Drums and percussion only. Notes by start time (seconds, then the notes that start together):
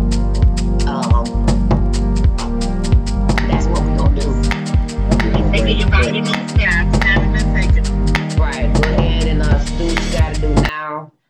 0.12 shaker
0.34 shaker
0.42 kick
0.57 shaker
0.80 shaker
1.02 shaker
1.11 kick
1.25 shaker
1.48 low bongo, shaker
1.71 low bongo
1.93 shaker
2.16 shaker
2.24 kick
2.39 shaker
2.61 shaker
2.84 shaker
2.92 kick
3.07 shaker
3.29 low bongo, shaker
3.38 finger snap
3.52 low bongo
3.75 shaker
3.98 shaker
4.06 kick
4.20 shaker
4.43 shaker
4.51 finger snap
4.66 shaker
4.74 kick
4.89 shaker
5.12 low bongo, shaker
5.20 finger snap
5.34 low bongo
5.57 shaker
5.80 shaker
5.88 kick
6.02 shaker
6.25 shaker
6.33 finger snap
6.48 shaker
6.56 kick
6.71 shaker
6.94 low bongo, shaker
7.02 finger snap
7.16 low bongo
7.39 shaker
7.62 shaker
7.69 kick
7.84 shaker
8.07 shaker
8.15 finger snap
8.30 shaker
8.38 kick
8.53 shaker
8.75 low bongo, shaker
8.83 finger snap
8.98 low bongo
9.21 shaker
9.43 shaker
9.51 kick, low bongo
9.66 shaker
9.89 shaker
9.97 finger snap
10.11 shaker
10.19 kick
10.34 shaker
10.57 low bongo, shaker
10.65 finger snap